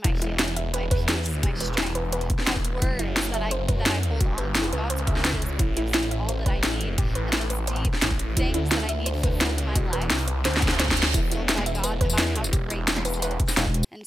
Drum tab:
HH |x-----x-----x--x--x-----x-----x-----x-----x-----|x-----x-----x--x--x-----x--x--x-----x-----x-----|x-----x-----x--x--x-----x-----x-----x-----x-----|x-----x-----x--x--x-----x--x--x-----x-----x-----|
TB |------------------------------------------------|------------------------------------------------|------------------------------------------------|------------------------------------------------|
SD |------------o-----------------------o-----------|------------o--------------------o--o-----------|------------o-----------------------o-----------|------------o--------------------o--o-----------|
BD |o-----------------------------o-----------------|o-----------------------------o--------o--------|o-----------------------------o-----------------|o-----------------------------o--------o--------|

HH |x-----x-----x--x--x-----x-----x-----x-----x-----|x-----x-----x--x--x-----x--x--x-----x-----x-----|x-----x-----x--x--x-----x-----x-----x-----x-----|x-----x--x--x--x--x-----x--x--x--x--x-----x-----|
TB |------------------------------------------------|------------------------------------------------|------------------------------------------------|------------------------------------------------|
SD |------------o-----------------------o-----------|------------o--------------------o--o-----------|------------o-----------------------o-----------|------------o-----------o---o---o---o---o---o---|
BD |o-----------------------------o-----------------|o-----------------------------o--------o--------|o-----------------------------o-----------------|o-----------------------------o--------o--------|

HH |x-----x-----x--x--x-----x-----x-----x-----x-----|x-----x-----x--x--x-----x--x--x-----x-----x-----|
TB |x-----x-----x-----x--x--x--------x--x--------x--|x-----x-----x-----x--x--x--------x--x-----------|
SD |------------o--o--------------------o-----------|------------o--o-----------------o--o-----------|
BD |o-----------------------------o-----------------|o-----------------------------o--------o--------|